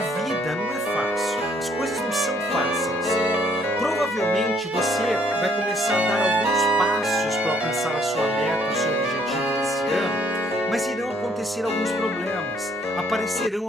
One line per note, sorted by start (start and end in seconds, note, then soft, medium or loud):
0.00 0.26 D3 soft
0.00 0.28 D3 medium
0.00 1.36 B3 soft
0.00 0.28 D4 medium
0.00 1.37 D4 soft
0.00 1.37 F#4 soft
0.00 0.06 E5 medium
0.15 0.21 C#5 medium
0.29 0.85 B2 medium
0.29 0.82 B2 soft
0.29 0.85 F#4 medium
0.29 0.37 D5 medium
0.58 0.73 B4 medium
0.72 0.86 C#5 medium
0.85 1.41 G#2 medium
0.85 1.38 G#2 medium
0.85 1.42 F#4 medium
0.85 1.13 D5 medium
1.13 1.41 B4 medium
1.37 2.47 B3 soft
1.37 2.48 E4 soft
1.37 1.98 E4 medium
1.41 1.99 E2 medium
1.41 1.94 E2 medium
1.41 1.50 G#4 medium
1.70 1.99 A4 medium
1.97 2.53 G#2 medium
1.97 2.50 G#2 medium
1.97 3.08 G#4 medium
1.97 2.11 B4 medium
2.12 2.26 D5 medium
2.24 2.39 C#5 medium
2.39 2.52 E5 medium
2.49 3.04 B3 medium
2.49 3.04 C#4 medium
2.49 3.06 G#4 medium
2.49 2.81 D5 loud
2.53 3.04 F2 medium
2.53 3.08 F2 medium
2.79 3.06 C#5 medium
3.04 3.60 A3 soft
3.04 3.60 C#4 medium
3.04 4.73 A4 medium
3.04 3.36 E5 loud
3.08 3.59 F#2 medium
3.08 3.63 F#2 medium
3.08 3.63 A4 medium
3.34 3.63 D5 medium
3.61 4.03 G#2 medium
3.61 4.16 G#2 medium
3.61 4.21 B4 medium
3.61 3.75 C#5 loud
3.76 3.82 B4 medium
3.90 4.05 A4 medium
4.04 4.18 B4 medium
4.17 4.56 A2 medium
4.17 4.54 A2 medium
4.17 4.57 A4 medium
4.17 4.48 C#5 medium
4.46 4.77 A4 loud
4.73 5.35 G#2 medium
4.73 5.85 B3 medium
4.73 5.86 C#4 medium
4.73 5.86 G#4 medium
4.73 5.06 G#4 medium
4.73 5.63 F5 loud
4.78 5.30 G#2 medium
5.05 5.34 F4 medium
5.32 5.89 G#3 medium
5.32 5.87 G#3 medium
5.32 5.92 G#4 medium
5.62 5.76 G#5 medium
5.78 5.92 F5 loud
5.87 6.45 A2 medium
5.87 6.43 A3 medium
5.87 6.42 C#4 medium
5.87 6.44 F#4 medium
5.87 6.45 F#4 medium
5.87 6.16 F#5 loud
5.92 6.43 A2 medium
6.16 6.45 A5 loud
6.43 7.05 G#2 medium
6.43 6.99 G#2 medium
6.43 8.11 C#4 medium
6.43 8.12 G#4 medium
6.43 7.05 G#4 medium
6.43 7.02 B5 loud
7.03 7.56 A2 medium
7.03 7.60 A2 medium
7.03 7.62 F4 medium
7.03 7.30 G#5 loud
7.31 7.62 F#5 loud
7.60 8.13 B2 medium
7.60 8.19 B2 medium
7.60 7.88 C#4 medium
7.60 7.70 F5 medium
7.69 7.78 F#5 medium
7.77 7.87 F5 medium
7.85 8.01 F4 medium
7.85 7.95 F#5 medium
7.93 8.18 F5 loud
8.15 8.73 A2 medium
8.15 8.70 A2 medium
8.15 8.71 C#4 medium
8.15 8.72 F#4 medium
8.15 8.73 F#4 medium
8.15 8.48 A4 medium
8.46 8.62 B4 medium
8.60 8.77 D5 medium
8.70 9.30 B2 medium
8.70 9.28 G#3 medium
8.70 9.28 D4 medium
8.70 9.30 F#4 medium
8.70 9.30 G#4 medium
8.75 9.28 B2 medium
8.75 9.06 C#5 loud
9.04 9.21 D5 medium
9.19 9.32 B4 medium
9.27 9.87 B3 medium
9.27 9.87 C#4 medium
9.27 9.88 F4 soft
9.31 9.87 C#3 medium
9.31 9.90 C#3 medium
9.31 9.92 F4 medium
9.31 9.90 G#4 medium
9.87 10.49 F#2 medium
9.87 11.04 A3 medium
9.87 11.05 C#4 soft
9.87 11.64 F#4 soft
9.87 11.39 F#4 medium
9.91 10.47 F#2 medium
9.91 10.53 G#4 loud
10.50 10.92 A2 medium
10.50 11.06 A2 medium
10.50 11.11 F#4 medium
11.09 11.67 G#2 medium
11.09 11.65 G#2 medium
11.65 12.26 F#2 medium
11.65 12.23 A3 soft
11.65 12.23 C#4 soft
11.65 13.36 F#4 soft
11.65 11.86 A4 medium
11.65 12.22 A5 medium
11.70 12.23 F#2 soft
11.84 11.99 B4 medium
11.98 12.14 A4 medium
12.13 12.26 F#4 medium
12.25 12.82 G#2 soft
12.25 12.79 G#2 soft
12.25 12.56 G#4 medium
12.25 12.82 C#5 medium
12.55 12.86 F#4 medium
12.83 13.39 F#2 medium
12.83 13.36 F#2 soft
12.83 13.41 A4 medium
12.83 13.12 D5 medium
13.11 13.39 C#5 medium
13.35 13.47 B3 soft
13.35 13.47 C#4 soft
13.35 13.47 G#4 soft
13.39 13.47 F2 soft
13.39 13.47 F2 medium
13.39 13.47 G#4 medium
13.39 13.47 F5 medium